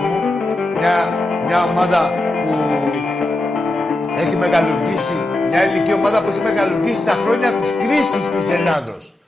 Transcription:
Already playing: D3 G3 B4
0.04 G4
0.22 B3
0.41 A3
0.58 G3
0.75 F3 A3 C4 F4 A4
0.95 F4
1.11 A3 C4
1.30 F4
1.46 C3 C5
1.64 C4
1.82 F3 C4
2.00 F4
2.17 A3 C4
2.34 F4
2.52 C3 A4
2.69 C4
2.87 D3 C4
2.93 D4
3.04 F4
3.21 A3 D4
3.39 F4
3.55 A2 A4
3.74 D4
3.89 D3, muted clean electric guitar stroke
4.08 F4
4.26 A3 D4
4.45 F4
4.62 A2 A4
4.80 D4
4.97 C3 C5
5.14 G3
5.34 E4
5.53 G4
5.70 E4
5.88 G4
6.03 C3 B4
6.23 G3
6.41 E4
6.56 D3
6.74 E3
6.90 F3
7.08 G3 B4
7.26 D4
7.44 G4
7.62 B4
7.80 G4
7.97 B4
8.13 G3 B4
8.31 D4
8.49 E4
8.57 G4
8.66 B4

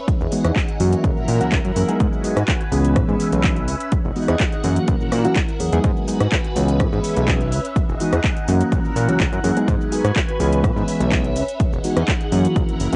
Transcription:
0.08 E1 D#4 G#4 F#5, kick, closed hi-hat, cabasa
0.21 E1, cabasa
0.32 E3 G#3 B3 D#4 F#4, open hi-hat, cabasa
0.45 E2, cross-stick, closed hi-hat, cabasa
0.56 kick, clap, closed hi-hat, cabasa
0.69 closed hi-hat, cabasa
0.79 F#2 E3 F#3 A#3 C#4 E4 F#4 A#4 F#5, open hi-hat, cabasa
0.93 closed hi-hat, cabasa
1.04 C#2, kick, closed hi-hat, cabasa
1.17 A#2, cabasa
1.28 A#2, open hi-hat, cabasa
1.40 C#2 E3 F#3 A#3 C#4 F#4, closed hi-hat, cabasa
1.52 C#2, kick, clap, closed hi-hat, cabasa
1.65 F#2, closed hi-hat, cabasa
1.75 F#2 E3 F#3 A#3 C#4 G#4, open hi-hat, cabasa
1.88 F#3 G#3 B3 D#4 G#4, closed hi-hat, cabasa
2.00 G#2 F#4 B4 G#5, kick, closed hi-hat, cabasa
2.13 cabasa
2.24 F#3 G#3 B3 D#4 G#4, open hi-hat, cabasa
2.36 G#2, cross-stick, closed hi-hat, cabasa
2.48 kick, clap, closed hi-hat, cabasa
2.61 closed hi-hat, cabasa
2.72 C#2 E3 G#3 B3 C#4 G#4 E5, open hi-hat, cabasa
2.85 closed hi-hat, cabasa
2.96 A#2, kick, cross-stick, closed hi-hat, cabasa
3.08 G#2 E3 G#3 B3 C#4 G#4, cabasa
3.20 open hi-hat, cabasa
3.32 B1, closed hi-hat, cabasa
3.44 E3 G#3 B3 C#4 G#4, kick, clap, closed hi-hat, cabasa
3.56 closed hi-hat, cabasa
3.68 C#2, open hi-hat, cabasa
3.80 closed hi-hat, cabasa
3.92 E1 D#4 G#4 F#5, kick, closed hi-hat, cabasa
4.05 E1, cabasa
4.16 E3 G#3 B3 D#4 F#4, open hi-hat, cabasa
4.28 E2, cross-stick, closed hi-hat, cabasa
4.40 kick, clap, closed hi-hat, cabasa
4.53 closed hi-hat, cabasa
4.63 F#2 E3 F#3 A#3 C#4 E4 F#4 A#4, open hi-hat, cabasa
4.76 closed hi-hat, cabasa
4.88 C#2, kick, closed hi-hat, cabasa
5.01 A#2, cabasa
5.12 A#2, cross-stick, open hi-hat, cabasa
5.24 E3 F#3 A#3 C#4 F#4, closed hi-hat, cabasa
5.36 kick, clap, closed hi-hat, cabasa
5.48 closed hi-hat, cabasa
5.59 E2 E3 F#3 A#3 C#4 G#4, open hi-hat, cabasa
5.72 E2 F#3 G#3 B3 D#4 G#4, closed hi-hat, cabasa
5.84 G#2 F#4 B4 G#5, kick, closed hi-hat, cabasa
5.97 cabasa
6.07 F#3 G#3 B3 D#4 G#4, open hi-hat, cabasa
6.20 G#2, cross-stick, closed hi-hat, cabasa
6.32 kick, clap, closed hi-hat, cabasa
6.44 closed hi-hat, cabasa
6.55 C#2 E3 G#3 B3 C#4 G#4 E5, open hi-hat, cabasa
6.68 closed hi-hat, cabasa
6.80 A#2, kick, cross-stick, closed hi-hat, cabasa
6.92 G#2 E3 G#3 B3 C#4 G#4, cabasa
7.04 open hi-hat, cabasa
7.17 B1, closed hi-hat, cabasa
7.27 E3 G#3 B3 C#4 G#4, kick, clap, closed hi-hat, cabasa
7.41 closed hi-hat, cabasa
7.52 C#2, open hi-hat, cabasa
7.65 closed hi-hat, cabasa
7.76 E1 D#4 G#4 F#5, kick, closed hi-hat, cabasa
7.88 E1, cabasa
8.00 E3 G#3 B3 D#4 F#4, open hi-hat, cabasa
8.13 E2, cross-stick, closed hi-hat, cabasa
8.24 kick, clap, closed hi-hat, cabasa
8.37 closed hi-hat, cabasa
8.47 F#2 E3 F#3 A#3 C#4 E4 F#4 A#4, open hi-hat, cabasa
8.60 closed hi-hat, cabasa
8.72 C#2, kick, closed hi-hat, cabasa
8.85 A#2, cabasa
8.96 A#2, open hi-hat, cabasa
9.08 C#2 E3 F#3 A#3 C#4 F#4, closed hi-hat, cabasa
9.20 C#2, kick, clap, closed hi-hat, cabasa
9.32 F#2, closed hi-hat, cabasa
9.43 F#2 E3 F#3 A#3 C#4 G#4, open hi-hat, cabasa
9.56 F#3 G#3 B3 D#4 G#4, closed hi-hat, cabasa
9.68 G#2 F#4 B4 G#5, kick, closed hi-hat, cabasa
9.81 cabasa
9.91 F#3 G#3 B3 D#4 G#4, open hi-hat, cabasa
10.04 G#2, cross-stick, closed hi-hat, cabasa
10.16 kick, clap, closed hi-hat, cabasa
10.28 closed hi-hat, cabasa
10.39 C#2 E3 G#3 B3 C#4 G#4 E5, open hi-hat, cabasa
10.52 closed hi-hat, cabasa
10.64 A#2, kick, cross-stick, closed hi-hat, cabasa
10.76 G#2 E3 G#3 B3 C#4 G#4, cabasa
10.88 open hi-hat, cabasa
11.00 B1, closed hi-hat, cabasa
11.12 E3 G#3 B3 C#4 G#4, kick, clap, closed hi-hat, cabasa
11.24 closed hi-hat, cabasa
11.36 C#2, open hi-hat, cabasa
11.48 closed hi-hat, cabasa
11.60 E1 D#4 G#4 F#5, kick, closed hi-hat, cabasa
11.72 E1, cabasa
11.84 E3 G#3 B3 D#4 F#4, open hi-hat, cabasa
11.96 E2, cross-stick, closed hi-hat, cabasa
12.08 kick, clap, closed hi-hat, cabasa
12.21 closed hi-hat, cabasa
12.31 F#2 E3 F#3 A#3 C#4 E4 F#4 A#4, open hi-hat, cabasa
12.45 closed hi-hat, cabasa
12.56 C#2, kick, closed hi-hat, cabasa
12.69 F#1, closed hi-hat, cabasa
12.80 F#1, open hi-hat, cabasa

